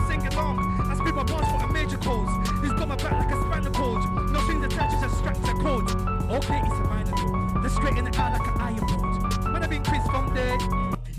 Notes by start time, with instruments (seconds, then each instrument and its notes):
Already playing: 808-style bass F#1, harp F#2 F#3 A3, ambient pad A3 F#4 C#5, grand piano C#6
0.16 harp F#3
0.37 grand piano B5
0.58 808-style bass A2, grand piano C#6
0.69 808-style bass F#1
0.79 808-style bass F#1, harp F#2, grand piano D6
1.00 harp A3, grand piano C#6
1.21 808-style bass F#2, harp A3
1.33 808-style bass F#1
1.42 808-style bass F#1, harp F#2, ambient pad A3, grand piano A5
1.64 harp F#2, grand piano C#6
1.85 harp F#3
2.06 808-style bass F#1, grand piano B5
2.27 grand piano C#6
2.48 harp F#2, grand piano D6
2.69 harp A3, grand piano E6
2.90 harp A3
3.11 808-style bass F#1, harp F#2, grand piano A5
3.33 harp F#2, grand piano C#6
3.54 harp F#3
3.75 grand piano B5
3.96 grand piano C#6
4.17 808-style bass F#1, harp F#2, grand piano D6
4.38 harp A3, grand piano C#6
4.60 harp A3
4.80 808-style bass F#1, harp F#2, ambient pad A3, grand piano A5
5.02 harp F#2, grand piano C#6
5.23 808-style bass G#1, harp F#3
5.44 808-style bass F#1, grand piano B5
5.65 grand piano C#6
5.86 harp F#2, grand piano D6
6.07 harp A3, grand piano E6
6.28 harp A3
6.49 808-style bass F#1, harp F#2, grand piano A5
6.71 harp F#2, grand piano C#6
6.92 harp F#3
7.13 grand piano B5
7.34 808-style bass A2, grand piano C#6
7.45 808-style bass F#1
7.55 808-style bass F#1, harp F#2, grand piano D6
7.76 harp A3, grand piano C#6
7.97 808-style bass F#2, harp A3
8.09 808-style bass F#1
8.19 808-style bass F#1, harp F#2, ambient pad F#4 C#5, grand piano A5
8.40 harp F#2, grand piano C#6
8.61 harp F#3
8.82 808-style bass F#1, grand piano B5
9.03 grand piano C#6
9.24 harp F#2, grand piano D6
9.45 harp A3, grand piano E6
9.66 harp A3
9.87 808-style bass F#1, harp F#2, grand piano A5
10.09 harp F#2, grand piano C#6
10.30 harp F#3
10.51 grand piano B5
10.72 grand piano C#6